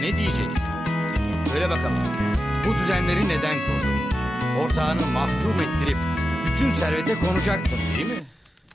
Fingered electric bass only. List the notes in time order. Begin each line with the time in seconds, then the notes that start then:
0.12 E2
0.27 B1
0.57 E2
0.86 E3
1.16 G#2
1.32 E2
1.90 B1
2.19 G#2
2.34 C#2
2.63 B1
2.93 G#1
3.09 C#2
3.67 C#2
3.83 C#2
4.11 B1
4.41 B2
4.70 D#2
4.86 B1
5.45 F#2
5.74 D#2
5.88 E2
6.17 D#2
6.47 B1
6.62 E2
7.21 E2
7.36 B1
7.65 E2